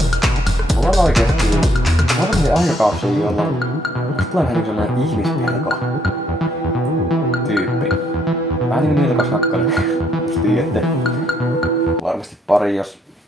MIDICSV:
0, 0, Header, 1, 5, 480
1, 0, Start_track
1, 0, Key_signature, 1, "minor"
1, 0, Tempo, 465116
1, 721, Time_signature, 4, 2, 24, 8
1, 12381, End_track
2, 0, Start_track
2, 0, Title_t, "Ambient pad"
2, 0, Program_c, 0, 92
2, 2640, Note_on_c, 0, 64, 89
2, 2868, Note_on_c, 0, 71, 87
2, 3078, Note_on_c, 0, 79, 91
2, 10884, Note_on_c, 0, 81, 93
2, 11022, Note_off_c, 0, 79, 0
2, 12381, Note_off_c, 0, 64, 0
2, 12381, Note_off_c, 0, 71, 0
2, 12381, Note_off_c, 0, 81, 0
2, 12381, End_track
3, 0, Start_track
3, 0, Title_t, "Acid bass"
3, 0, Program_c, 1, 38
3, 0, Note_on_c, 1, 52, 75
3, 73, Note_off_c, 1, 52, 0
3, 241, Note_on_c, 1, 47, 82
3, 372, Note_on_c, 1, 52, 76
3, 387, Note_off_c, 1, 47, 0
3, 408, Note_off_c, 1, 52, 0
3, 481, Note_on_c, 1, 42, 102
3, 524, Note_off_c, 1, 42, 0
3, 720, Note_on_c, 1, 40, 81
3, 793, Note_off_c, 1, 40, 0
3, 852, Note_on_c, 1, 52, 101
3, 912, Note_off_c, 1, 52, 0
3, 1091, Note_on_c, 1, 40, 77
3, 1152, Note_off_c, 1, 40, 0
3, 1200, Note_on_c, 1, 47, 81
3, 1331, Note_on_c, 1, 52, 78
3, 1347, Note_off_c, 1, 47, 0
3, 1440, Note_on_c, 1, 40, 107
3, 1456, Note_off_c, 1, 52, 0
3, 1549, Note_off_c, 1, 40, 0
3, 1571, Note_on_c, 1, 52, 99
3, 1681, Note_on_c, 1, 47, 80
3, 1696, Note_off_c, 1, 52, 0
3, 1921, Note_on_c, 1, 52, 78
3, 1936, Note_off_c, 1, 47, 0
3, 1993, Note_off_c, 1, 52, 0
3, 2160, Note_on_c, 1, 47, 82
3, 2291, Note_on_c, 1, 52, 77
3, 2306, Note_off_c, 1, 47, 0
3, 2327, Note_off_c, 1, 52, 0
3, 2400, Note_on_c, 1, 42, 102
3, 2444, Note_off_c, 1, 42, 0
3, 2640, Note_on_c, 1, 40, 78
3, 2712, Note_off_c, 1, 40, 0
3, 2771, Note_on_c, 1, 52, 95
3, 2832, Note_off_c, 1, 52, 0
3, 3011, Note_on_c, 1, 40, 75
3, 3071, Note_off_c, 1, 40, 0
3, 3121, Note_on_c, 1, 47, 78
3, 3251, Note_on_c, 1, 52, 73
3, 3267, Note_off_c, 1, 47, 0
3, 3361, Note_on_c, 1, 40, 102
3, 3376, Note_off_c, 1, 52, 0
3, 3469, Note_off_c, 1, 40, 0
3, 3491, Note_on_c, 1, 52, 96
3, 3600, Note_on_c, 1, 47, 78
3, 3616, Note_off_c, 1, 52, 0
3, 3840, Note_on_c, 1, 52, 70
3, 3856, Note_off_c, 1, 47, 0
3, 3913, Note_off_c, 1, 52, 0
3, 4080, Note_on_c, 1, 47, 79
3, 4211, Note_on_c, 1, 52, 73
3, 4226, Note_off_c, 1, 47, 0
3, 4247, Note_off_c, 1, 52, 0
3, 4320, Note_on_c, 1, 42, 98
3, 4364, Note_off_c, 1, 42, 0
3, 4560, Note_on_c, 1, 40, 79
3, 4632, Note_off_c, 1, 40, 0
3, 4691, Note_on_c, 1, 52, 95
3, 4751, Note_off_c, 1, 52, 0
3, 4931, Note_on_c, 1, 40, 75
3, 4991, Note_off_c, 1, 40, 0
3, 5040, Note_on_c, 1, 47, 77
3, 5171, Note_on_c, 1, 52, 71
3, 5187, Note_off_c, 1, 47, 0
3, 5280, Note_on_c, 1, 40, 101
3, 5295, Note_off_c, 1, 52, 0
3, 5388, Note_off_c, 1, 40, 0
3, 5411, Note_on_c, 1, 52, 96
3, 5520, Note_on_c, 1, 47, 74
3, 5535, Note_off_c, 1, 52, 0
3, 5759, Note_on_c, 1, 52, 72
3, 5775, Note_off_c, 1, 47, 0
3, 5832, Note_off_c, 1, 52, 0
3, 6000, Note_on_c, 1, 47, 78
3, 6131, Note_on_c, 1, 52, 74
3, 6147, Note_off_c, 1, 47, 0
3, 6167, Note_off_c, 1, 52, 0
3, 6240, Note_on_c, 1, 42, 97
3, 6284, Note_off_c, 1, 42, 0
3, 6481, Note_on_c, 1, 40, 76
3, 6553, Note_off_c, 1, 40, 0
3, 6612, Note_on_c, 1, 52, 95
3, 6672, Note_off_c, 1, 52, 0
3, 6852, Note_on_c, 1, 40, 76
3, 6912, Note_off_c, 1, 40, 0
3, 6961, Note_on_c, 1, 47, 79
3, 7092, Note_on_c, 1, 52, 73
3, 7107, Note_off_c, 1, 47, 0
3, 7201, Note_on_c, 1, 40, 98
3, 7216, Note_off_c, 1, 52, 0
3, 7309, Note_off_c, 1, 40, 0
3, 7331, Note_on_c, 1, 52, 99
3, 7441, Note_on_c, 1, 47, 77
3, 7456, Note_off_c, 1, 52, 0
3, 7681, Note_on_c, 1, 52, 72
3, 7696, Note_off_c, 1, 47, 0
3, 7753, Note_off_c, 1, 52, 0
3, 7921, Note_on_c, 1, 47, 82
3, 8052, Note_on_c, 1, 52, 72
3, 8068, Note_off_c, 1, 47, 0
3, 8088, Note_off_c, 1, 52, 0
3, 8162, Note_on_c, 1, 42, 96
3, 8205, Note_off_c, 1, 42, 0
3, 8401, Note_on_c, 1, 40, 74
3, 8473, Note_off_c, 1, 40, 0
3, 8532, Note_on_c, 1, 52, 96
3, 8592, Note_off_c, 1, 52, 0
3, 8772, Note_on_c, 1, 40, 77
3, 8832, Note_off_c, 1, 40, 0
3, 8881, Note_on_c, 1, 47, 77
3, 9012, Note_on_c, 1, 52, 72
3, 9028, Note_off_c, 1, 47, 0
3, 9121, Note_on_c, 1, 40, 96
3, 9137, Note_off_c, 1, 52, 0
3, 9229, Note_off_c, 1, 40, 0
3, 9252, Note_on_c, 1, 52, 98
3, 9361, Note_on_c, 1, 47, 77
3, 9376, Note_off_c, 1, 52, 0
3, 9601, Note_on_c, 1, 52, 74
3, 9617, Note_off_c, 1, 47, 0
3, 9673, Note_off_c, 1, 52, 0
3, 9841, Note_on_c, 1, 47, 81
3, 9972, Note_on_c, 1, 52, 75
3, 9988, Note_off_c, 1, 47, 0
3, 10008, Note_off_c, 1, 52, 0
3, 10081, Note_on_c, 1, 42, 95
3, 10124, Note_off_c, 1, 42, 0
3, 10321, Note_on_c, 1, 40, 79
3, 10393, Note_off_c, 1, 40, 0
3, 10452, Note_on_c, 1, 52, 95
3, 10512, Note_off_c, 1, 52, 0
3, 10693, Note_on_c, 1, 40, 75
3, 10753, Note_off_c, 1, 40, 0
3, 10802, Note_on_c, 1, 47, 78
3, 10933, Note_on_c, 1, 52, 74
3, 10948, Note_off_c, 1, 47, 0
3, 11042, Note_on_c, 1, 40, 100
3, 11057, Note_off_c, 1, 52, 0
3, 11150, Note_off_c, 1, 40, 0
3, 11172, Note_on_c, 1, 52, 98
3, 11282, Note_on_c, 1, 47, 77
3, 11297, Note_off_c, 1, 52, 0
3, 11522, Note_on_c, 1, 52, 72
3, 11538, Note_off_c, 1, 47, 0
3, 11594, Note_off_c, 1, 52, 0
3, 11761, Note_on_c, 1, 47, 78
3, 11893, Note_on_c, 1, 52, 75
3, 11908, Note_off_c, 1, 47, 0
3, 11928, Note_off_c, 1, 52, 0
3, 12001, Note_on_c, 1, 40, 74
3, 12044, Note_off_c, 1, 40, 0
3, 12241, Note_on_c, 1, 40, 76
3, 12313, Note_off_c, 1, 40, 0
3, 12381, End_track
4, 0, Start_track
4, 0, Title_t, "Analog synth bass"
4, 0, Program_c, 2, 38
4, 1, Note_on_c, 2, 28, 80
4, 194, Note_off_c, 2, 28, 0
4, 481, Note_on_c, 2, 28, 102
4, 674, Note_off_c, 2, 28, 0
4, 961, Note_on_c, 2, 28, 99
4, 1064, Note_off_c, 2, 28, 0
4, 1092, Note_on_c, 2, 28, 96
4, 1276, Note_off_c, 2, 28, 0
4, 1441, Note_on_c, 2, 28, 85
4, 1634, Note_off_c, 2, 28, 0
4, 1921, Note_on_c, 2, 40, 97
4, 2115, Note_off_c, 2, 40, 0
4, 2401, Note_on_c, 2, 28, 98
4, 2595, Note_off_c, 2, 28, 0
4, 12381, End_track
5, 0, Start_track
5, 0, Title_t, "Drums"
5, 1, Note_on_c, 9, 46, 93
5, 1, Note_on_c, 9, 47, 88
5, 11, Note_on_c, 9, 54, 70
5, 104, Note_off_c, 9, 46, 0
5, 104, Note_off_c, 9, 47, 0
5, 114, Note_off_c, 9, 54, 0
5, 132, Note_on_c, 9, 42, 55
5, 132, Note_on_c, 9, 76, 80
5, 235, Note_off_c, 9, 42, 0
5, 235, Note_off_c, 9, 76, 0
5, 236, Note_on_c, 9, 39, 114
5, 238, Note_on_c, 9, 38, 111
5, 239, Note_on_c, 9, 54, 90
5, 240, Note_on_c, 9, 37, 58
5, 240, Note_on_c, 9, 42, 78
5, 241, Note_on_c, 9, 36, 114
5, 340, Note_off_c, 9, 39, 0
5, 341, Note_off_c, 9, 38, 0
5, 342, Note_off_c, 9, 54, 0
5, 344, Note_off_c, 9, 36, 0
5, 344, Note_off_c, 9, 37, 0
5, 344, Note_off_c, 9, 42, 0
5, 371, Note_on_c, 9, 42, 37
5, 474, Note_off_c, 9, 42, 0
5, 480, Note_on_c, 9, 46, 96
5, 480, Note_on_c, 9, 54, 73
5, 480, Note_on_c, 9, 76, 63
5, 583, Note_off_c, 9, 46, 0
5, 583, Note_off_c, 9, 76, 0
5, 584, Note_off_c, 9, 54, 0
5, 612, Note_on_c, 9, 37, 54
5, 714, Note_on_c, 9, 54, 85
5, 715, Note_off_c, 9, 37, 0
5, 720, Note_on_c, 9, 42, 85
5, 721, Note_on_c, 9, 36, 114
5, 817, Note_off_c, 9, 54, 0
5, 824, Note_off_c, 9, 36, 0
5, 824, Note_off_c, 9, 42, 0
5, 852, Note_on_c, 9, 42, 36
5, 955, Note_off_c, 9, 42, 0
5, 961, Note_on_c, 9, 37, 59
5, 961, Note_on_c, 9, 46, 99
5, 962, Note_on_c, 9, 54, 71
5, 1064, Note_off_c, 9, 37, 0
5, 1064, Note_off_c, 9, 46, 0
5, 1065, Note_off_c, 9, 54, 0
5, 1092, Note_on_c, 9, 42, 37
5, 1195, Note_off_c, 9, 42, 0
5, 1196, Note_on_c, 9, 39, 118
5, 1200, Note_on_c, 9, 42, 81
5, 1201, Note_on_c, 9, 36, 110
5, 1201, Note_on_c, 9, 54, 57
5, 1300, Note_off_c, 9, 39, 0
5, 1304, Note_off_c, 9, 36, 0
5, 1304, Note_off_c, 9, 42, 0
5, 1304, Note_off_c, 9, 54, 0
5, 1332, Note_on_c, 9, 36, 59
5, 1332, Note_on_c, 9, 37, 61
5, 1332, Note_on_c, 9, 42, 36
5, 1435, Note_off_c, 9, 36, 0
5, 1435, Note_off_c, 9, 37, 0
5, 1435, Note_off_c, 9, 42, 0
5, 1437, Note_on_c, 9, 39, 62
5, 1440, Note_on_c, 9, 46, 99
5, 1442, Note_on_c, 9, 54, 86
5, 1443, Note_on_c, 9, 38, 100
5, 1540, Note_off_c, 9, 39, 0
5, 1544, Note_off_c, 9, 46, 0
5, 1545, Note_off_c, 9, 54, 0
5, 1546, Note_off_c, 9, 38, 0
5, 1571, Note_on_c, 9, 42, 44
5, 1572, Note_off_c, 9, 42, 0
5, 1572, Note_on_c, 9, 42, 53
5, 1572, Note_on_c, 9, 47, 81
5, 1675, Note_off_c, 9, 42, 0
5, 1675, Note_off_c, 9, 47, 0
5, 1678, Note_on_c, 9, 38, 99
5, 1680, Note_on_c, 9, 36, 116
5, 1681, Note_on_c, 9, 37, 59
5, 1681, Note_on_c, 9, 42, 82
5, 1681, Note_on_c, 9, 54, 74
5, 1781, Note_off_c, 9, 38, 0
5, 1784, Note_off_c, 9, 36, 0
5, 1784, Note_off_c, 9, 37, 0
5, 1784, Note_off_c, 9, 42, 0
5, 1785, Note_off_c, 9, 54, 0
5, 1812, Note_on_c, 9, 42, 39
5, 1812, Note_on_c, 9, 76, 63
5, 1915, Note_off_c, 9, 42, 0
5, 1915, Note_off_c, 9, 76, 0
5, 1917, Note_on_c, 9, 39, 60
5, 1921, Note_on_c, 9, 46, 94
5, 1924, Note_on_c, 9, 54, 69
5, 2020, Note_off_c, 9, 39, 0
5, 2024, Note_off_c, 9, 46, 0
5, 2027, Note_off_c, 9, 54, 0
5, 2052, Note_on_c, 9, 37, 62
5, 2052, Note_on_c, 9, 42, 58
5, 2052, Note_on_c, 9, 47, 101
5, 2052, Note_on_c, 9, 76, 74
5, 2155, Note_off_c, 9, 37, 0
5, 2155, Note_off_c, 9, 42, 0
5, 2155, Note_off_c, 9, 47, 0
5, 2155, Note_off_c, 9, 76, 0
5, 2155, Note_on_c, 9, 54, 90
5, 2157, Note_on_c, 9, 39, 113
5, 2161, Note_on_c, 9, 42, 77
5, 2167, Note_on_c, 9, 38, 104
5, 2258, Note_off_c, 9, 54, 0
5, 2260, Note_off_c, 9, 39, 0
5, 2264, Note_off_c, 9, 42, 0
5, 2270, Note_off_c, 9, 38, 0
5, 2292, Note_on_c, 9, 38, 36
5, 2292, Note_on_c, 9, 42, 38
5, 2395, Note_off_c, 9, 38, 0
5, 2395, Note_off_c, 9, 42, 0
5, 2401, Note_on_c, 9, 37, 61
5, 2401, Note_on_c, 9, 46, 99
5, 2401, Note_on_c, 9, 47, 96
5, 2401, Note_on_c, 9, 76, 62
5, 2411, Note_on_c, 9, 54, 67
5, 2504, Note_off_c, 9, 37, 0
5, 2504, Note_off_c, 9, 46, 0
5, 2504, Note_off_c, 9, 47, 0
5, 2504, Note_off_c, 9, 76, 0
5, 2514, Note_off_c, 9, 54, 0
5, 2532, Note_on_c, 9, 42, 38
5, 2636, Note_off_c, 9, 42, 0
5, 2641, Note_on_c, 9, 49, 80
5, 2744, Note_off_c, 9, 49, 0
5, 3732, Note_on_c, 9, 76, 59
5, 3835, Note_off_c, 9, 76, 0
5, 3972, Note_on_c, 9, 76, 71
5, 4075, Note_off_c, 9, 76, 0
5, 4321, Note_on_c, 9, 76, 57
5, 4424, Note_off_c, 9, 76, 0
5, 5652, Note_on_c, 9, 76, 61
5, 5755, Note_off_c, 9, 76, 0
5, 5892, Note_on_c, 9, 76, 75
5, 5995, Note_off_c, 9, 76, 0
5, 6241, Note_on_c, 9, 76, 60
5, 6344, Note_off_c, 9, 76, 0
5, 7572, Note_on_c, 9, 76, 62
5, 7675, Note_off_c, 9, 76, 0
5, 7812, Note_on_c, 9, 76, 79
5, 7915, Note_off_c, 9, 76, 0
5, 8161, Note_on_c, 9, 76, 62
5, 8264, Note_off_c, 9, 76, 0
5, 9492, Note_on_c, 9, 76, 66
5, 9595, Note_off_c, 9, 76, 0
5, 9732, Note_on_c, 9, 76, 77
5, 9836, Note_off_c, 9, 76, 0
5, 10081, Note_on_c, 9, 76, 62
5, 10185, Note_off_c, 9, 76, 0
5, 11412, Note_on_c, 9, 76, 65
5, 11516, Note_off_c, 9, 76, 0
5, 11652, Note_on_c, 9, 76, 79
5, 11756, Note_off_c, 9, 76, 0
5, 12002, Note_on_c, 9, 76, 61
5, 12105, Note_off_c, 9, 76, 0
5, 12381, End_track
0, 0, End_of_file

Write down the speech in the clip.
mulla on oikeasti, mulla on sellaisia aikakausia, jolloin musta tulee vähän niin sellainen ihmispelko tyyppi. Vähän niin kuin Nilkas Hakkonen, jos tiedätte. Varmasti pari, jos,